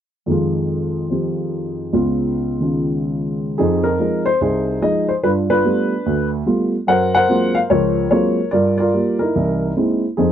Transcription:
upright piano
0.26 F2 D#3 G#3
0.31 F4
1.10 F3 C4 G4
1.93 C#2 C#3 B3 F4
2.60 D#3 C#4 F4
3.58 F2 C4 D#4 G#4
3.84 D#4 A#4
3.99 F3 G#3 D#4
4.26 C5
4.41 C2 D#4 G#4 C5
4.81 F3 G#3 D#4 D#5
5.09 C5
5.24 G2 D4 F4 B4
5.50 D4 F4 B4
5.65 G3 A3 B3 F4
6.06 D2
6.46 G3 A3 B3 F4
6.87 F#2 A#4 C5 F#5
7.15 A#4 C5 F#5
7.28 F#3 G#3 A#3 C4 F4
7.55 F5
7.70 C#2 F3 F4 A#4 C#5
8.11 F#3 G#3 A#3 C4 F4 A#4 C#5
8.51 G2 F4 A#4 D5
8.78 F4 A#4 D5
8.94 G3 A#3 F4
9.19 D#4 E4 A#4
9.35 C2 E3
9.77 G#3 A#3 C4 E4
10.17 F2 F3 C4 D#4 G#4

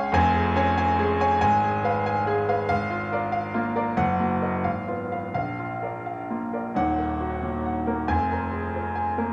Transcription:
grand piano
Already playing: C#2 G#3 C#4 G#4 C#5 F5 G#5
0.12 F1 F2 G#5
0.34 G#4
0.56 C#4 C#5 G#5
0.78 G#5
0.99 G#3 G#4
1.20 C#5 G#5
1.41 G#1 G#5
1.64 G#4
1.84 B4 F5
2.06 G#5
2.27 G#3 G#4
2.49 B4 F5
2.69 G#1 F5
2.90 F4
3.12 A#4 D5
3.32 F5
3.54 A#3 F4
3.76 A#4 D5
3.97 F#1 F#5
4.20 A#3 F#4
4.42 A#4 D#5
4.64 G#1 F5
4.88 B3 F4
5.12 B4 F5
5.34 A#1 F5
5.59 F4
5.83 A#4 D5
6.06 F5
6.30 A#3 F4
6.53 A#4 D5
6.75 D#1 D#2 F#5
6.98 A#4
7.21 F#4
7.43 A#2
7.65 F#5
7.87 A#3 A#4
8.07 F1 F2 G#5
8.32 A#4
8.53 G#4
8.75 F3
8.95 G#5
9.18 A#3 A#4

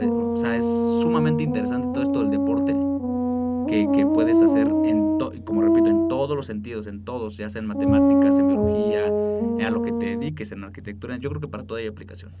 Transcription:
french horn
0.05 A#3
1.47 B3
1.94 C#4
3.00 B3
3.66 D#4
3.86 C#4
4.08 D#4
4.27 E4
4.49 C#4
4.68 D#4
5.49 E4
7.76 C#4
8.55 G#3
9.41 A#3

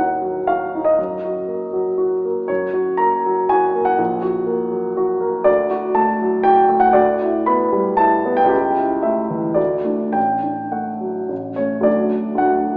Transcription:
grand piano
Already playing: D#2 D#4 F#4 A#4 F#5
0.22 F#3
0.47 F#4 F5
0.75 D#4
0.85 D#5
0.98 F#2
1.25 F#4
1.48 A#3
1.73 F#3
1.98 F#4
2.24 A#3
2.48 F#2 C#5
2.73 F#4
2.97 A#3 A#5
3.26 F#3
3.49 F#4 G#5
3.75 A#3
3.85 F#5
3.99 A#1
4.22 F#4
4.46 A#3
4.71 F#3
4.97 F#4
5.21 A#3
5.44 D2 D5
5.71 F#4
5.95 A3 A5
6.21 F#3
6.43 F#4 G5
6.69 A3
6.80 F#5
6.93 D2 D5
7.21 E4
7.46 B3 B5
7.73 G3
7.97 E4 A5
8.26 B3
8.37 G5
8.44 C#2
8.49 G4
8.78 E4
9.03 A3 E5
9.30 E3
9.54 D2 D5
9.84 A3 D4
10.13 A1 G5
10.43 D4
10.72 A3 F#5
11.01 F#3
11.29 A1
11.56 A3 C#4 C#5
11.80 D2 F#3 A3 D4 D5
12.35 D2 F#3 A3 D4 F#5

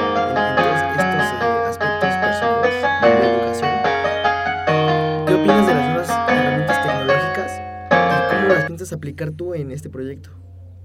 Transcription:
harpsichord
Already playing: G#2 A#3 F#4
0.16 F5
0.36 G#3
0.57 C#3 F3 G#4 G#5
0.98 F#3
1.19 G#3
1.41 A#3
1.81 G#3
2.02 F#3
2.22 G#3
2.42 A#3
2.63 B3
2.83 C#4
3.03 A#2 F#4 F#5
3.22 F4
3.62 F#4
3.84 C#3 A#4 F5
4.04 D#5
4.24 G#4 F5
4.45 F#5
4.67 D#3 F#4 D#5
4.88 F4
5.27 D#4
5.48 C#3 C#4 F5
5.68 B3
6.09 A#3
6.28 G#2 B3 F#5
6.69 C#4 F5
6.88 D#5
7.08 F#4 C#5
7.91 F2 A#3 C#4 C#5
8.10 C5
8.30 G#2
8.50 C#5

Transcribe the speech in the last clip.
en, en todos estos eh, aspectos personales Ujú. de educación, ¿qué opinas de las nuevas herramientas tecnológicas y cómo las piensas aplicar tú en este proyecto?